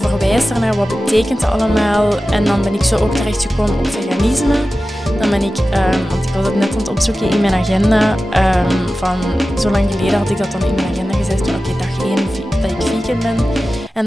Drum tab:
CC |----------------|----------------|----------------|x---------------|
RD |b---b---b---b---|b---b---b---b---|b---b---b---b---|b---b---b---b---|
HH |x-x-x-o-x-x-x-x-|x-x-x-x-x-x-x-x-|x-x-x-o-x-x-x-x-|x-x-x-x-x-x-x-x-|
SH |-xx--xx---x--xx-|-xx--xx---x--xx-|-xx--xx--xx--xx-|-xx--xx---x--xx-|
SD |----o-------o---|----o-------o---|----o-------oo-o|----o-------o---|
BD |o-o----------o--|o---------o--o--|o-o-------------|o---------o--o--|

CC |----------------|----------------|----------------|----------------|
RD |b---b---b---b---|b---b---b---b---|b---b---b---b---|b---b---b---b---|
HH |x-x-x-o-x-x-x-x-|x-x-x-x-x-x-x-x-|x-x-x-o-x-x-x-x-|x-x-x-x-x-x-x-x-|
SH |-xx--xx---x--xx-|-xx--xx---x--xx-|-xx--xx---x--xx-|-xx--xx---x--xx-|
SD |----o-------o---|----o-------o---|----o-------o---|----o-------o---|
BD |o-o----------o--|o---------o--o--|o-o----------o--|o---------o--o--|

CC |----------------|----------------|
RD |b---b---b---b---|b---b---b---b---|
HH |x-x-x-o-x-x-x-x-|x-x-x-x-x-x-x-x-|
SH |-xx--xx---x--xx-|-xx--xx---x--xx-|
SD |----o-------o---|----o-------o---|
BD |o-o----------o--|o---------o--o--|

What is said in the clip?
verwijst er naar? Wat betekent het allemaal? En dan ben ik zo ook terechtgekomen op veganisme. Dan ben ik, um, want ik was het net aan het opzoeken in mijn agenda. Um, van zo lang geleden had ik dat dan in mijn agenda gezet van oké, dag 1 dat ik vegan ben. En